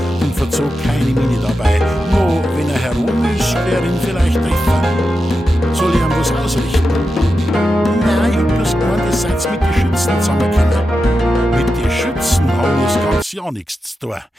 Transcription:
Already playing: F2 F3 G#3 C4
0.05 high conga
0.21 cowbell, high conga, short guiro
0.37 D#2, cowbell, high conga, short guiro
0.53 D#3 G3 A#3, cowbell, high conga, long guiro
0.69 high conga
0.85 A#1, cowbell, high conga, short guiro
1.01 cowbell, high conga, short guiro
1.17 C#3 A#3 C4, cowbell, high conga, long guiro
1.33 high conga
1.49 cowbell, high conga, short guiro
1.64 D#2 G#4 G#5, cowbell, high conga, short guiro
1.80 D#3 G3 A#3 G4 A#4 D#5 G5, cowbell, high conga, long guiro
1.96 D#2, high conga
2.12 F2 A#4 D#5 G5 A#5, cowbell, high conga, short guiro
2.28 high conga, short guiro
2.44 F3 G#3 C4, cowbell, high conga, long guiro
2.60 high conga
2.76 cowbell, high conga, short guiro
2.91 D#2, cowbell, high conga, short guiro
3.07 D#3 G3 A#3, cowbell, high conga, long guiro
3.24 G#4 G#5, high conga
3.39 A#1 G4 A#4 D#5 G5, cowbell, high conga, short guiro
3.51 E5
3.56 F4 C5 C#5 F5, cowbell, short guiro
3.71 C#3 A#3 C4, cowbell, high conga, long guiro
3.87 high conga
4.03 cowbell, high conga, short guiro
4.19 D#2, cowbell, high conga, short guiro
4.35 D#3 G3 A#3, cowbell, high conga, long guiro
4.51 D#2 C5 C6, high conga
4.67 F2 A#4 D#5 G5 A#5, cowbell, high conga, short guiro
4.83 G#4 C5 F5 G#5, high conga, short guiro
4.99 F3 G#3 C4, cowbell, long guiro
5.15 high conga
5.30 cowbell, high conga, short guiro
5.46 D#2, cowbell, high conga, short guiro
5.62 D#3 G3 A#3, cowbell, high conga, long guiro
5.79 C#5 C#6, high conga
5.94 A#1 C5 C6, cowbell, high conga, short guiro
6.10 A#4 C#5 F5 A#5, cowbell, short guiro
6.26 C#3 A#3 C4, cowbell, high conga, long guiro
6.43 high conga
6.58 cowbell, high conga, short guiro
6.74 D#2, cowbell, high bongo, high conga, short guiro
6.85 high bongo
6.90 D#3 G3 A#3, cowbell, high conga, long guiro
6.95 high bongo
7.06 D#2, high conga
7.17 low bongo
7.21 F2, cowbell, high conga, short guiro
7.38 high conga, short guiro
7.48 low bongo
7.53 G#2 F3 G#3 F4 F5, cowbell, high conga
7.70 high conga
7.85 G#3 G#4 C5, cowbell, high conga
8.01 D#2 G2 F3 G3 A#3 A#4 D#5, cowbell, high conga
8.17 cowbell, high conga
8.33 D#3 A#3 D#4 A#4 D#5, high conga
8.49 A#1 D#3, cowbell, high conga
8.65 C#3 F3 C#4 F4 F5, cowbell, high conga
8.81 C3, cowbell, high conga
8.97 C#3 F3 F4 F5, high conga
9.13 cowbell, high conga
9.29 D#2 A#3 A#4 D#5, cowbell, high conga
9.45 D#3, cowbell, high conga
9.61 D#2 D#3 G3 G4 G5, high conga
9.76 F2, cowbell, high conga
9.93 F3 F4 F5, high conga
10.08 G#2 F3 G#3 F4 F5, cowbell, high conga
10.25 high conga
10.40 G#3 G#4 C5, cowbell, high conga
10.56 D#2 F3 A#3 A#4 D#5, cowbell, high conga
10.72 G2 G3, cowbell, high conga
10.88 A#2 A#3 A#4 D#5, high conga
11.04 A#1 D#3, cowbell, high conga
11.19 A#2 F3 A#3 F4 F5, cowbell
11.35 C3, cowbell, high conga
11.52 C#3 F3 F4 F5, high conga
11.67 cowbell, high conga
11.83 D#2 A#3 A#4 D#5, cowbell, high conga
11.99 D#3, cowbell, high conga
12.15 D#2 D#3 G3 G4 G5, high conga
12.31 F2, cowbell, high conga
12.48 F3 F4 F5, high conga
12.63 G#2 F3 G#3 F4 F5, cowbell, long guiro
12.80 high conga
12.95 G#3 G#4 C5, cowbell, high conga, short guiro
13.11 D#2 F3 A#3 A#4 D#5, cowbell, high conga, short guiro

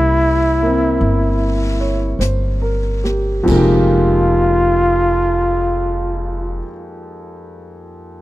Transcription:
Already playing: C2 G3 A#3 C#4 E4
0.62 A#3 C4
1.01 G1, brush sweep
1.81 C#5
2.19 G1 C5, brush sweep, snare, hi-hat pedal
2.62 A#4
3.04 G4, snare
3.43 F2 F3
3.47 F1 G#3 A#3 F4, kick, crash
3.53 D#4 G4

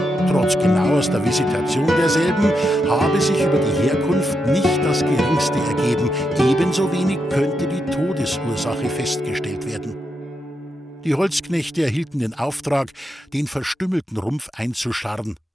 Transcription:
Already playing: D3 F#3 D4 F#4 D5
0.18 F#3
0.42 F#4
0.62 F#3
0.84 D4
1.05 F#3
1.26 D3 F#4
1.47 A3
1.68 D4
1.88 A3 B4
2.09 D4
2.27 A3
2.42 D4 A4
2.62 A3
2.83 D4
3.01 D3 G4
3.21 A3
3.39 C#4
3.56 A3
3.76 C#4
3.94 A3
4.12 C#4
4.31 A3
4.47 C#4
4.64 D3 F#4
4.82 A3
5.00 D4
5.19 A3 B4
5.37 D4
5.57 A3
5.77 D4 A4
5.98 A3
6.19 D4
6.31 A4
6.39 D3 G4
6.61 A3
6.82 C#4
7.06 A3
7.31 C#4
7.59 A3
7.87 C#4
8.20 A3
8.32 D3
8.55 A3 C#4
8.85 F#4

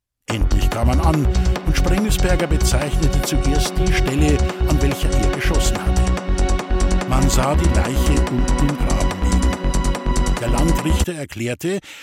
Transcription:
0.30 F#3 C#4 F#4, kick, closed hi-hat
0.39 F#1 F#4
0.46 F#5
0.51 F#1, closed hi-hat
0.61 F#1, closed hi-hat
0.72 C#5, kick, closed hi-hat
0.82 C#2
0.93 C#2, closed hi-hat
1.03 C#2, closed hi-hat
1.14 kick, closed hi-hat
1.24 B1
1.35 B1, closed hi-hat
1.45 B1, closed hi-hat
1.56 kick, closed hi-hat
1.66 F#1
1.77 F#1, closed hi-hat
1.87 F#1, closed hi-hat
1.98 kick, closed hi-hat
2.08 F#1
2.19 F#1, closed hi-hat
2.29 F#1, closed hi-hat
2.40 kick, closed hi-hat
2.50 B1
2.61 B1, closed hi-hat
2.71 B1, closed hi-hat
2.82 kick, closed hi-hat
2.92 F#1
3.03 F#1, closed hi-hat
3.13 F#1, closed hi-hat
3.23 kick, closed hi-hat
3.34 F#1
3.44 F#1, closed hi-hat
3.55 F#1, closed hi-hat
3.65 kick, closed hi-hat
3.76 F#1
3.86 F#1, closed hi-hat
3.97 F#1, closed hi-hat
4.07 kick, closed hi-hat
4.18 C#2
4.28 C#2, closed hi-hat
4.39 C#2, closed hi-hat
4.49 kick, closed hi-hat
4.60 B1
4.70 B1, closed hi-hat
4.81 B1, closed hi-hat
4.91 kick, closed hi-hat
5.02 F#1
5.12 F#1, closed hi-hat
5.23 F#1, closed hi-hat
5.33 kick, closed hi-hat
5.44 F#1
5.54 F#1, closed hi-hat
5.65 F#1, closed hi-hat
5.75 kick, closed hi-hat
5.86 B1
5.96 B1, closed hi-hat
6.07 B1, closed hi-hat
6.17 kick, closed hi-hat
6.28 F#1
6.38 F#1, closed hi-hat
6.49 F#1, closed hi-hat
6.59 kick, closed hi-hat
6.70 F#1
6.80 F#1, closed hi-hat
6.91 F#1, closed hi-hat
7.01 B3, kick, closed hi-hat
7.12 F#1
7.17 B5
7.22 F#1, closed hi-hat
7.33 F#1, closed hi-hat
7.43 kick, closed hi-hat
7.54 C#2
7.64 C#2, closed hi-hat
7.75 C#2, closed hi-hat
7.85 kick, closed hi-hat
7.96 B1
8.06 B1, closed hi-hat
8.16 B1, closed hi-hat
8.27 kick, closed hi-hat
8.38 F#1
8.48 F#1, closed hi-hat
8.58 F#1, closed hi-hat
8.69 kick, closed hi-hat
8.79 F#1
8.90 F#1, closed hi-hat
9.00 F#1, closed hi-hat
9.11 kick, closed hi-hat
9.21 B1
9.32 B1, closed hi-hat
9.42 B1, closed hi-hat
9.53 kick, closed hi-hat
9.63 F#1
9.74 F#1, closed hi-hat
9.84 F#1, closed hi-hat
9.95 kick, closed hi-hat
10.05 F#1
10.16 F#1, closed hi-hat
10.26 F#1, closed hi-hat
10.37 kick, closed hi-hat
10.47 F#1
10.58 F#1, closed hi-hat
10.68 F#1, closed hi-hat
10.79 kick, closed hi-hat
10.89 C#2
11.00 C#2, closed hi-hat

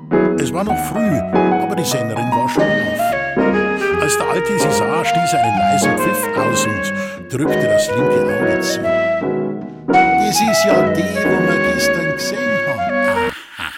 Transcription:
Already playing: D#2
0.11 F#3 B3 E4 G#4
0.25 E2
0.66 D#2 F#5
0.96 D#5
1.06 F#2
1.11 E5
1.33 F#3 B3 E4 G#4 G#5
1.47 G#2
1.51 F#5
1.77 B4
1.87 C#3
1.91 D#5
2.16 G#5
2.27 B2
2.32 A#5
2.55 D#3 G#3 C#4 G4 D#5
2.69 A#2
2.99 F5
3.09 C#2 C#5
3.36 G3 C4 F4 A#4 D#5
3.51 D#2 G#4
3.80 G4
3.91 F2 G#4
4.21 A#4
4.32 C#2
4.59 G#3 C#4 G4 C5 F5
4.73 D#2
5.04 F5
5.13 F2
5.44 G#5
5.54 G2 F5
5.81 F3 A#3 D#4 G#4 C#5
5.95 G#2 C5
6.23 A#4
6.35 A#2 D#3 G#3 C#4 G4 C5
6.65 C#5
6.76 G2
7.17 F2
7.44 D#3 G#3 C#4 F#4 B4
7.48 D#5
7.59 C#2
7.88 B4
7.98 B1 D#3 G#3 C#4 F#4 B4
8.29 C#5
8.39 A#1 F#3 B3 E4 A#4 D#5
8.70 D#5
8.80 G#1 E5
9.21 B1 D#3 G#3 C#4 F#4 B4
9.61 D#2
9.88 C#3 F#3 B3 E4 A#4
9.93 F#5
10.02 E2
10.35 G#5
10.43 G#2
10.48 E5
10.70 D#3 G#3 C#4 F#4 B4
10.83 F#2 D#5
11.15 C#5
11.24 E2 D#3 G#3 C#4 F#4 B4
11.65 D#2
12.05 C#2
12.19 B1
12.32 G#1 C#5
12.46 A#1
12.72 muted upright bass stroke
12.77 F5
12.86 G1 C#5
13.15 A#4

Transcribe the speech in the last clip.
Es war noch früh, aber die Sennerin war schon auf. Als der Alte sie sah, stieß er einen leisen Pfiff aus und drückte das linke Auge zu. Das ist ja die, wo wir gestern gesehen haben. Aha,